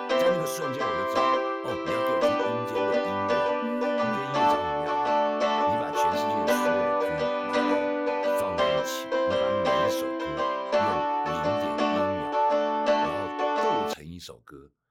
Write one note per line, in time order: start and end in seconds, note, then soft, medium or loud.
0.00 0.10 B4 medium
0.09 0.28 C3 medium
0.09 0.28 C4 medium
0.09 0.27 E4 medium
0.09 0.26 G4 medium
0.09 0.25 C5 loud
0.26 0.63 E4 medium
0.26 0.62 G4 medium
0.26 0.60 C5 medium
0.62 0.79 E4 soft
0.62 0.80 G4 medium
0.62 0.81 C5 medium
0.79 1.14 C4 medium
0.79 1.14 E4 medium
0.79 1.15 G4 medium
0.79 1.16 C5 medium
1.15 1.34 C3 medium
1.15 1.34 C4 medium
1.15 1.34 E4 loud
1.15 1.33 G4 loud
1.15 1.32 C5 loud
1.33 1.70 E4 soft
1.33 1.68 G4 soft
1.33 1.67 C5 medium
1.68 1.86 E4 soft
1.68 1.86 G4 medium
1.68 1.87 C5 medium
1.86 2.21 C4 medium
1.86 2.22 E4 medium
1.86 2.22 G4 medium
1.86 2.23 C5 medium
2.21 2.40 B3 medium
2.21 2.41 D4 medium
2.21 2.39 G4 loud
2.21 2.38 B4 loud
2.39 2.76 D4 medium
2.39 2.75 G4 medium
2.39 2.74 B4 medium
2.75 2.92 D4 soft
2.75 2.93 G4 medium
2.75 2.93 B4 medium
2.92 3.27 B3 medium
2.92 3.29 D4 medium
2.92 3.29 G4 medium
2.92 3.29 B4 medium
3.28 3.47 B3 medium
3.28 3.47 D4 medium
3.28 3.46 G4 medium
3.28 3.44 B4 loud
3.46 3.82 D4 soft
3.46 3.81 G4 medium
3.46 3.80 B4 medium
3.81 3.98 D4 medium
3.81 3.99 G4 medium
3.81 3.99 B4 medium
3.98 4.34 B3 medium
3.98 4.34 D4 medium
3.98 4.35 G4 medium
3.98 4.35 B4 medium
4.34 4.53 D3 medium
4.34 4.53 A3 medium
4.34 4.53 D4 medium
4.34 4.51 F#4 medium
4.34 4.50 A4 loud
4.51 4.88 D4 soft
4.51 4.86 F#4 medium
4.51 4.85 A4 medium
4.86 5.04 D4 medium
4.86 5.06 F#4 medium
4.86 5.05 A4 medium
5.05 5.40 A3 medium
5.05 5.40 D4 medium
5.05 5.40 F#4 medium
5.05 5.41 A4 medium
5.40 5.59 D3 medium
5.40 5.59 A3 medium
5.40 5.60 D4 medium
5.40 5.58 F#4 medium
5.40 5.57 A4 loud
5.58 5.95 D4 soft
5.58 5.93 F#4 soft
5.58 5.92 A4 medium
5.93 6.12 D4 soft
5.93 6.12 F#4 medium
5.93 6.12 A4 medium
6.11 6.48 A3 medium
6.11 6.47 D4 medium
6.11 6.48 F#4 medium
6.11 6.48 A4 medium
6.47 6.65 G2 medium
6.47 6.66 D3 medium
6.47 6.66 G3 medium
6.47 6.66 B3 loud
6.47 6.64 D4 loud
6.47 6.64 B4 loud
6.65 7.01 G3 medium
6.65 7.00 B3 medium
6.65 7.00 D4 medium
6.65 6.99 B4 medium
7.00 7.16 G3 medium
7.00 7.18 B3 medium
7.00 7.18 D4 medium
7.00 7.19 B4 medium
7.18 7.53 G3 medium
7.18 7.53 B3 medium
7.18 7.53 D4 medium
7.18 7.54 B4 medium
7.53 7.72 G2 medium
7.53 7.72 D3 loud
7.53 7.72 G3 medium
7.53 7.70 B3 loud
7.53 7.70 D4 loud
7.53 7.69 B4 loud
7.70 8.07 G3 medium
7.70 8.06 B3 soft
7.70 8.06 D4 medium
7.70 8.05 B4 medium
8.06 8.21 G3 soft
8.06 8.22 B3 medium
8.06 8.23 D4 medium
8.06 8.24 B4 medium
8.23 8.57 G3 medium
8.23 8.58 B3 medium
8.23 8.59 D4 medium
8.23 8.58 B4 medium
8.58 8.77 C3 loud
8.58 8.77 G3 medium
8.58 8.78 C4 loud
8.58 8.77 E4 medium
8.58 8.76 C5 loud
8.77 9.13 C4 medium
8.77 9.11 E4 medium
8.77 9.10 C5 medium
9.12 9.30 C4 medium
9.12 9.30 E4 medium
9.12 9.31 C5 medium
9.30 9.64 G3 medium
9.30 9.65 C4 medium
9.30 9.65 E4 medium
9.30 9.66 C5 medium
9.65 9.84 C3 loud
9.65 9.84 G3 loud
9.65 9.84 C4 loud
9.65 9.85 E4 loud
9.65 9.84 C5 loud
9.85 10.20 C4 soft
9.85 10.19 E4 medium
9.85 10.18 C5 medium
10.20 10.37 C4 soft
10.20 10.37 E4 medium
10.20 10.38 C5 medium
10.37 10.72 G3 medium
10.37 10.73 C4 medium
10.37 10.73 E4 medium
10.37 10.73 C5 medium
10.72 10.91 D3 medium
10.72 10.91 A3 medium
10.72 10.91 D4 loud
10.72 10.91 F#4 medium
10.72 10.89 A4 medium
10.90 11.27 D4 medium
10.90 11.26 F#4 medium
10.90 11.24 A4 medium
11.26 11.43 D4 soft
11.26 11.44 F#4 medium
11.26 11.44 A4 medium
11.43 11.77 A3 medium
11.43 11.77 D4 medium
11.43 11.78 F#4 medium
11.43 11.79 A4 medium
11.78 11.97 D3 medium
11.78 11.97 A3 loud
11.78 11.97 D4 loud
11.78 11.96 F#4 loud
11.78 11.94 A4 loud
11.95 12.33 D4 soft
11.95 12.32 F#4 soft
11.95 12.31 A4 soft
12.32 12.49 D4 medium
12.32 12.50 F#4 medium
12.32 12.50 A4 medium
12.50 12.85 A3 medium
12.50 12.86 D4 medium
12.50 12.86 F#4 medium
12.50 12.87 A4 medium
12.86 13.04 D3 medium
12.86 13.04 A3 loud
12.86 13.03 D4 medium
12.86 13.03 F#4 loud
12.86 13.01 A4 loud
13.02 13.39 D4 medium
13.02 13.38 F#4 medium
13.02 13.37 A4 medium
13.39 13.56 D4 medium
13.39 13.57 F#4 medium
13.39 13.57 A4 medium
13.56 13.92 A3 medium
13.56 13.92 D4 medium
13.56 13.92 F#4 medium
13.56 13.92 A4 medium